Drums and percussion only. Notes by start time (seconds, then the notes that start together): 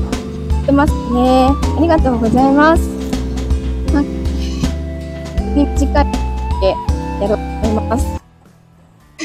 0.12 snare, hi-hat pedal, ride
0.50 kick, ride
0.87 kick, ride
1.24 snare, ride
1.48 kick
1.62 snare, hi-hat pedal, ride
1.98 kick, ride
2.24 snare, ride
2.37 ride
2.75 kick, ride
2.98 snare, ride
3.13 snare, hi-hat pedal, ride
3.36 snare
3.50 kick, ride
3.88 kick, ride
4.25 kick, snare, ride
4.63 snare, hi-hat pedal, ride
5.00 ride
5.25 snare
5.38 kick, ride
5.75 kick, ride
5.97 kick
6.13 snare, hi-hat pedal, ride
6.37 snare
6.51 kick, ride
6.88 kick, ride
7.25 ride
7.49 ride
7.63 snare, hi-hat pedal, ride
7.99 kick, ride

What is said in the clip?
えますね？ありがとうございます。短いでやろうと思います。